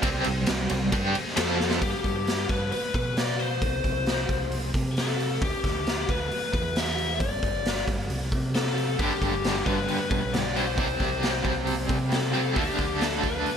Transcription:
0.00 0.24 C2 medium
0.00 0.24 C3 medium
0.00 1.34 G3 medium
0.00 0.24 G3 medium
0.00 1.34 C4 medium
0.00 0.25 C4 loud
0.00 1.35 C5 medium
0.00 kick loud
0.00 ride medium
0.24 0.47 C2 medium
0.24 0.43 C3 medium
0.24 0.43 G3 medium
0.24 ride medium
0.46 0.69 C2 medium
0.46 0.66 C3 medium
0.46 0.66 G3 medium
0.46 snare loud
0.46 ride medium
0.69 0.92 C2 medium
0.69 0.88 C3 medium
0.69 0.88 G3 medium
0.69 ride medium
0.92 1.13 G2 medium
0.92 1.14 G3 medium
0.92 1.15 D4 medium
0.92 1.15 G4 medium
0.92 kick medium
0.92 ride medium
1.15 ride medium
1.27 snare soft
1.36 1.79 F2 medium
1.36 1.81 F3 medium
1.36 1.83 F3 medium
1.36 1.81 C4 medium
1.36 1.82 C4 medium
1.36 1.81 F4 loud
1.36 1.83 A4 medium
1.36 1.82 C5 medium
1.36 snare loud
1.36 ride loud
1.60 snare medium
1.71 snare medium
1.82 1.93 G2 medium
1.82 2.45 G4 medium
1.82 kick loud
1.82 open hi-hat medium
2.04 2.46 G2 medium
2.04 kick medium
2.04 open hi-hat soft
2.27 snare medium
2.27 open hi-hat medium
2.49 2.70 G2 medium
2.49 2.71 B4 medium
2.49 kick medium
2.49 open hi-hat soft
2.72 2.94 B4 medium
2.72 open hi-hat medium
2.94 3.64 B2 medium
2.94 3.18 B4 medium
2.94 kick medium
2.94 open hi-hat soft
3.17 3.40 D5 loud
3.17 snare loud
3.17 open hi-hat medium
3.39 4.70 C5 medium
3.39 open hi-hat soft
3.62 3.83 C2 medium
3.62 kick loud
3.62 open hi-hat medium
3.84 4.26 C2 medium
3.84 kick medium
3.84 open hi-hat soft
4.06 snare medium
4.06 open hi-hat medium
4.29 4.71 C2 medium
4.29 kick medium
4.29 open hi-hat soft
4.52 open hi-hat medium
4.74 5.37 C3 medium
4.74 kick medium
4.74 open hi-hat soft
4.97 5.43 A4 medium
4.97 snare loud
4.97 open hi-hat medium
5.10 snare soft
5.20 open hi-hat medium
5.42 5.52 D2 medium
5.42 6.11 G4 medium
5.42 kick loud
5.42 open hi-hat medium
5.64 6.05 D2 medium
5.64 kick medium
5.64 snare soft
5.64 open hi-hat soft
5.87 snare medium
5.87 open hi-hat medium
6.09 6.29 D2 medium
6.09 6.52 B4 medium
6.09 kick medium
6.09 open hi-hat soft
6.32 open hi-hat medium
6.53 7.22 E2 medium
6.53 6.76 B4 medium
6.53 kick medium
6.53 open hi-hat soft
6.76 7.20 E5 medium
6.76 snare medium
6.76 open hi-hat medium
6.88 snare soft
6.98 open hi-hat soft
7.20 7.41 G1 medium
7.20 7.83 D5 medium
7.20 kick loud
7.20 open hi-hat medium
7.43 7.84 G1 medium
7.43 kick medium
7.43 open hi-hat soft
7.66 snare medium
7.66 open hi-hat medium
7.88 8.08 G1 medium
7.88 kick medium
7.88 open hi-hat soft
8.10 8.30 C2 loud
8.10 open hi-hat medium
8.32 8.95 C3 medium
8.32 kick medium
8.32 open hi-hat medium
8.55 9.00 A4 medium
8.55 snare loud
8.55 open hi-hat medium
8.67 snare soft
8.78 open hi-hat soft
8.99 9.10 G1 medium
8.99 10.54 G2 medium
8.99 10.55 D3 medium
8.99 10.53 G3 medium
8.99 9.68 G4 medium
8.99 kick medium
8.99 open hi-hat medium
9.22 9.63 G1 medium
9.22 kick medium
9.22 open hi-hat soft
9.44 snare loud
9.44 open hi-hat medium
9.66 9.87 G1 loud
9.66 9.87 B4 medium
9.66 kick medium
9.66 open hi-hat soft
9.88 10.09 B4 medium
9.88 open hi-hat medium
10.10 10.78 B1 medium
10.10 10.31 B4 medium
10.10 kick medium
10.10 open hi-hat medium
10.33 10.56 D5 medium
10.33 snare loud
10.33 open hi-hat medium
10.46 snare soft
10.54 10.77 G2 medium
10.54 10.77 D3 medium
10.54 10.76 G3 medium
10.54 11.86 C5 medium
10.54 open hi-hat medium
10.78 10.99 C2 medium
10.78 12.33 C3 medium
10.78 12.34 G3 medium
10.78 12.32 C4 medium
10.78 kick loud
10.78 open hi-hat medium
11.00 11.42 C2 medium
11.00 kick medium
11.00 snare soft
11.00 open hi-hat soft
11.23 snare medium
11.23 open hi-hat medium
11.45 11.87 C2 medium
11.45 kick medium
11.45 open hi-hat soft
11.67 open hi-hat medium
11.89 12.52 C3 medium
11.89 kick medium
11.89 open hi-hat soft
12.12 12.59 A4 medium
12.12 snare loud
12.12 open hi-hat medium
12.24 snare soft
12.33 12.55 C3 medium
12.33 12.56 G3 medium
12.33 12.55 C4 medium
12.33 open hi-hat soft
12.56 12.67 D2 medium
12.56 13.57 D3 medium
12.56 13.57 A3 medium
12.56 13.57 D4 medium
12.56 13.04 G4 medium
12.56 kick loud
12.56 open hi-hat medium
12.79 13.20 D2 medium
12.79 kick medium
12.79 snare soft
12.79 open hi-hat soft
13.01 13.24 A4 medium
13.01 snare medium
13.01 open hi-hat medium
13.23 13.45 D2 medium
13.23 13.57 B4 loud
13.23 kick medium
13.23 open hi-hat soft
13.46 open hi-hat medium

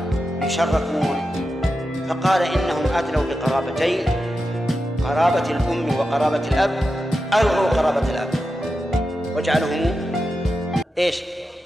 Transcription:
0.00 1.40 F2 medium
0.00 0.41 A3 medium
0.00 1.41 A3 medium
0.00 0.13 C4 medium
0.00 1.02 F4 medium
0.00 0.40 F5 medium
0.12 0.69 C3 medium
0.12 0.73 C4 medium
0.12 kick medium
0.12 shaker soft
0.28 shaker soft
0.42 1.40 A3 medium
0.42 1.03 A4 medium
0.42 1.05 F5 loud
0.42 tambourine soft
0.42 shaker medium
0.57 shaker medium
0.72 1.04 F2 loud
0.72 1.94 C4 medium
0.72 1.95 C4 medium
0.72 kick medium
0.72 tambourine soft
0.88 shaker soft
1.01 1.40 F4 medium
1.01 1.40 A4 medium
1.01 1.09 G5 loud
1.01 snare loud
1.01 tambourine medium
1.01 shaker medium
1.09 1.17 F5 medium
1.15 1.64 G5 medium
1.15 shaker medium
1.33 1.90 C2 loud
1.33 1.63 C3 medium
1.33 1.63 E3 medium
1.33 tambourine medium
1.33 shaker medium
1.49 shaker soft
1.63 4.07 C3 medium
1.63 4.07 E3 medium
1.63 2.57 E5 loud
1.63 kick loud
1.63 tambourine soft
1.63 shaker medium
1.79 shaker medium
1.94 2.55 C4 medium
1.94 2.54 E4 medium
1.94 tambourine soft
1.94 shaker soft
2.10 shaker soft
2.25 3.46 G4 medium
2.25 snare loud
2.25 tambourine medium
2.25 shaker medium
2.40 shaker soft
2.54 3.12 G2 medium
2.54 3.16 C4 medium
2.54 3.15 E4 medium
2.54 2.86 D5 loud
2.54 kick medium
2.54 tambourine soft
2.70 shaker soft
2.84 3.46 G4 medium
2.84 3.72 C5 medium
2.84 kick medium
2.84 tambourine soft
2.84 shaker medium
3.00 shaker medium
3.16 3.44 C2 loud
3.16 3.77 C4 medium
3.16 3.76 E4 medium
3.16 kick medium
3.16 snare soft
3.16 tambourine soft
3.32 shaker soft
3.46 3.75 E2 medium
3.46 4.14 G4 medium
3.46 snare loud
3.46 tambourine medium
3.46 shaker medium
3.62 shaker soft
3.76 4.05 A2 medium
3.76 4.39 C4 medium
3.76 4.14 E4 medium
3.76 4.08 D5 medium
3.76 tambourine medium
3.76 shaker medium
3.92 shaker medium
4.06 4.49 A#2 loud
4.06 6.51 A#2 medium
4.06 5.28 F3 medium
4.06 5.24 F5 medium
4.06 kick loud
4.06 tambourine soft
4.06 shaker medium
4.23 shaker medium
4.37 4.98 C4 medium
4.37 4.98 D4 medium
4.37 tambourine soft
4.37 shaker soft
4.53 4.95 A#2 medium
4.53 shaker soft
4.68 6.82 C4 medium
4.68 5.89 D4 medium
4.68 snare loud
4.68 tambourine loud
4.68 shaker medium
4.84 shaker medium
4.97 5.55 F2 medium
4.97 5.59 C4 medium
4.97 5.59 D4 medium
4.97 kick medium
4.97 tambourine soft
4.97 shaker soft
5.14 shaker soft
5.29 6.51 F3 medium
5.29 5.90 F4 medium
5.29 5.86 F5 medium
5.29 tambourine soft
5.29 shaker medium
5.45 shaker medium
5.59 6.46 A#2 medium
5.59 6.21 C4 medium
5.59 6.21 D4 medium
5.59 kick medium
5.59 snare soft
5.59 tambourine soft
5.76 shaker soft
5.89 6.57 D4 medium
5.89 6.57 F4 medium
5.89 6.52 G5 loud
5.89 snare loud
5.89 tambourine medium
5.89 shaker medium
6.06 shaker soft
6.20 6.81 C4 medium
6.20 6.57 D4 medium
6.20 tambourine medium
6.36 shaker soft
6.50 7.11 C3 loud
6.50 8.94 C3 medium
6.50 8.94 E3 medium
6.50 7.45 E5 medium
6.50 kick loud
6.50 shaker medium
6.67 shaker medium
6.81 7.42 C4 medium
6.81 7.43 C4 medium
6.81 kick medium
6.81 tambourine soft
6.97 shaker soft
7.11 9.00 A#3 medium
7.11 8.32 G4 medium
7.11 snare loud
7.11 tambourine medium
7.11 shaker medium
7.28 shaker medium
7.42 8.04 G2 medium
7.42 8.02 C4 medium
7.42 8.04 C4 medium
7.42 7.73 D5 medium
7.42 kick medium
7.42 shaker soft
7.58 shaker soft
7.71 8.93 A#3 medium
7.71 8.32 G4 medium
7.71 8.59 C5 medium
7.71 kick loud
7.71 tambourine soft
7.71 shaker medium
7.87 shaker medium
8.02 8.30 C3 medium
8.02 8.63 C4 medium
8.02 8.64 C4 medium
8.02 kick medium
8.02 tambourine soft
8.02 shaker medium
8.18 shaker soft
8.32 8.60 E3 medium
8.32 9.00 G4 medium
8.32 snare loud
8.32 tambourine medium
8.32 shaker medium
8.49 shaker soft
8.62 8.91 E2 medium
8.62 9.24 C4 medium
8.62 8.94 D5 medium
8.62 tambourine soft
8.79 shaker soft
8.93 10.83 F2 medium
8.93 9.35 F2 loud
8.93 10.13 A3 medium
8.93 10.10 F5 medium
8.93 kick loud
8.93 shaker medium
9.09 shaker medium
9.24 9.84 C4 medium
9.24 9.85 C4 medium
9.24 tambourine soft
9.38 9.80 F2 medium
9.38 shaker soft
9.54 10.83 A3 medium
9.54 10.75 F4 medium
9.54 snare loud
9.54 tambourine loud
9.54 shaker medium
9.70 shaker medium
9.84 10.41 C3 medium
9.84 10.45 C4 medium
9.84 kick medium
9.84 shaker soft
10.00 shaker soft
10.14 10.83 A3 medium
10.14 10.75 F4 medium
10.14 10.71 F5 medium
10.14 tambourine soft
10.14 shaker medium
10.30 shaker medium
10.45 10.83 F2 loud
10.45 10.83 C4 medium
10.45 kick medium
10.45 snare soft
10.45 tambourine soft
10.61 shaker soft
10.73 10.83 F4 medium
10.73 10.83 G5 loud
10.73 snare loud
10.73 tambourine medium
10.73 shaker medium

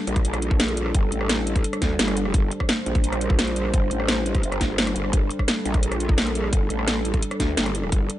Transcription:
0.00 8.18 G3 medium
0.00 8.18 D4 medium
0.00 2.33 A4 medium
0.07 0.93 A#1 loud
0.07 closed hi-hat medium
0.16 kick loud
0.16 closed hi-hat soft
0.25 closed hi-hat medium
0.34 cross-stick medium
0.34 closed hi-hat soft
0.42 closed hi-hat medium
0.51 kick loud
0.60 snare loud
0.60 closed hi-hat loud
0.68 closed hi-hat soft
0.77 closed hi-hat medium
0.86 cross-stick soft
0.95 1.11 G1 medium
0.95 kick loud
0.95 closed hi-hat medium
1.12 1.63 A1 loud
1.12 closed hi-hat medium
1.21 cross-stick medium
1.29 snare loud
1.29 closed hi-hat loud
1.47 closed hi-hat medium
1.56 kick loud
1.56 closed hi-hat soft
1.64 closed hi-hat medium
1.73 cross-stick medium
1.73 closed hi-hat soft
1.82 1.98 D2 loud
1.82 kick medium
1.82 snare soft
1.82 closed hi-hat medium
1.99 2.33 G1 loud
1.99 snare loud
1.99 closed hi-hat loud
2.08 cross-stick medium
2.08 closed hi-hat soft
2.17 closed hi-hat medium
2.25 cross-stick soft
2.34 2.50 G1 loud
2.34 5.12 C5 medium
2.34 kick loud
2.34 closed hi-hat medium
2.51 closed hi-hat medium
2.60 kick medium
2.60 cross-stick soft
2.69 snare loud
2.69 closed hi-hat medium
2.86 3.72 A#1 loud
2.86 closed hi-hat medium
2.95 kick loud
2.95 closed hi-hat soft
3.04 closed hi-hat medium
3.13 cross-stick medium
3.13 closed hi-hat soft
3.21 closed hi-hat medium
3.30 kick loud
3.39 snare loud
3.39 closed hi-hat medium
3.47 closed hi-hat soft
3.56 closed hi-hat medium
3.65 cross-stick soft
3.74 3.90 G1 loud
3.74 kick loud
3.74 closed hi-hat medium
3.91 4.42 A1 loud
3.91 closed hi-hat medium
4.00 cross-stick soft
4.08 snare loud
4.08 closed hi-hat medium
4.26 closed hi-hat medium
4.35 kick loud
4.35 closed hi-hat soft
4.43 4.94 G1 loud
4.43 closed hi-hat medium
4.52 cross-stick medium
4.52 closed hi-hat soft
4.61 kick medium
4.61 snare soft
4.61 closed hi-hat medium
4.78 snare loud
4.78 closed hi-hat medium
4.87 cross-stick medium
4.87 closed hi-hat soft
4.96 5.12 G1 loud
4.96 closed hi-hat medium
5.04 cross-stick soft
5.13 5.29 G1 loud
5.13 7.91 A4 medium
5.13 kick loud
5.13 closed hi-hat medium
5.31 closed hi-hat medium
5.39 kick medium
5.39 cross-stick soft
5.48 snare loud
5.48 closed hi-hat medium
5.65 6.51 A#1 loud
5.65 closed hi-hat medium
5.74 kick loud
5.74 closed hi-hat soft
5.83 closed hi-hat medium
5.92 cross-stick medium
5.92 closed hi-hat soft
6.00 closed hi-hat medium
6.09 kick loud
6.18 snare loud
6.18 closed hi-hat medium
6.27 closed hi-hat soft
6.35 closed hi-hat medium
6.44 cross-stick soft
6.53 6.69 G1 loud
6.53 kick loud
6.53 closed hi-hat medium
6.70 7.21 A1 loud
6.70 closed hi-hat medium
6.79 cross-stick soft
6.88 snare loud
6.88 closed hi-hat medium
7.05 closed hi-hat medium
7.14 kick loud
7.14 closed hi-hat soft
7.22 closed hi-hat medium
7.31 cross-stick medium
7.31 closed hi-hat soft
7.40 7.56 D2 loud
7.40 kick medium
7.40 snare soft
7.40 closed hi-hat medium
7.57 7.91 G1 loud
7.57 snare loud
7.57 closed hi-hat medium
7.66 cross-stick medium
7.66 closed hi-hat soft
7.75 closed hi-hat medium
7.83 cross-stick soft
7.92 8.08 G1 loud
7.92 8.18 D5 medium
7.92 kick loud
7.92 closed hi-hat medium
8.10 closed hi-hat medium

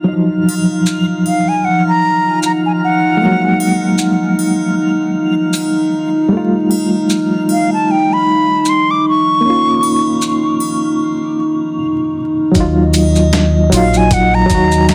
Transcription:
0.00 11.77 F3 medium
0.00 11.77 F6 medium
0.04 3.14 F#3 medium
0.08 3.16 D#4 medium
0.08 12.57 D#4 medium
0.13 3.18 F3 medium
0.49 triangle medium
0.86 maracas medium
1.26 1.50 F5 medium
1.26 triangle soft
1.49 1.66 G#5 medium
1.65 1.86 F#5 medium
1.88 2.39 A#5 loud
2.43 2.52 A#5 medium
2.43 maracas medium
2.66 2.72 G#5 medium
2.84 4.35 F#5 medium
3.17 6.26 G#3 medium
3.21 6.28 A#3 medium
3.26 6.30 F#3 medium
3.60 triangle medium
3.98 maracas medium
4.39 triangle medium
5.53 triangle medium
5.53 maracas medium
6.29 9.38 G3 medium
6.33 9.40 A3 medium
6.37 9.42 F4 medium
6.71 triangle medium
7.10 maracas medium
7.49 7.70 F5 medium
7.49 triangle medium
7.73 7.92 A5 medium
7.91 8.15 G5 medium
8.13 8.71 B5 medium
8.65 8.92 C6 loud
8.65 maracas medium
8.91 9.06 D6 medium
9.09 10.58 C#6 loud
9.41 11.76 A#3 medium
9.45 11.78 C#4 medium
9.50 11.80 F4 medium
9.83 triangle medium
10.22 maracas medium
10.60 triangle medium
12.51 13.69 D#2 loud
12.51 13.66 F#3 medium
12.51 kick loud
12.51 closed hi-hat medium
12.51 maracas soft
12.56 13.68 D#4 medium
12.56 14.95 D#5 medium
12.60 13.70 F4 medium
12.94 closed hi-hat medium
12.94 triangle medium
12.94 maracas medium
13.16 maracas soft
13.33 snare loud
13.33 closed hi-hat medium
13.33 maracas soft
13.70 14.47 A#1 medium
13.70 14.45 F#3 medium
13.70 14.46 D#4 medium
13.70 closed hi-hat medium
13.70 triangle medium
13.70 maracas medium
13.74 14.47 F4 medium
13.74 13.99 F5 medium
13.94 14.15 G#5 loud
13.94 maracas soft
14.11 14.36 F#5 loud
14.11 kick loud
14.11 closed hi-hat medium
14.11 maracas soft
14.35 14.90 A#5 loud
14.46 14.95 F#3 medium
14.46 closed hi-hat medium
14.50 14.95 D#2 loud
14.50 14.95 D#4 medium
14.50 kick medium
14.50 maracas medium
14.55 14.95 F#4 loud
14.72 maracas medium
14.89 14.95 A#5 loud
14.89 snare loud
14.89 closed hi-hat medium
14.89 maracas soft

